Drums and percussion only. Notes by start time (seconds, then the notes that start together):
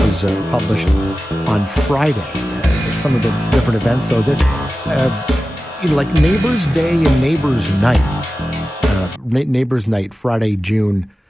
0.28 ride
0.59 ride
0.87 kick, ride
1.18 ride
1.46 ride
1.76 kick, snare, ride
2.06 ride
2.35 ride
2.63 kick, crash
2.92 ride
3.22 ride
3.52 kick, snare, ride
3.80 ride
4.10 ride
4.39 kick, ride
4.70 ride
4.98 ride
5.28 kick, snare, ride
5.57 ride
5.87 ride
6.16 kick, crash
6.46 ride
6.75 ride
7.05 kick, snare, ride
7.35 ride
7.65 ride
7.95 kick, ride
8.23 ride
8.53 ride
8.83 kick, snare, ride
9.12 ride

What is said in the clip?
was uh, published on Friday. Uh, some of the different events, though, this, uh, you know, like Neighbors Day and Neighbors Night. Uh, Neighbors Night, Friday, June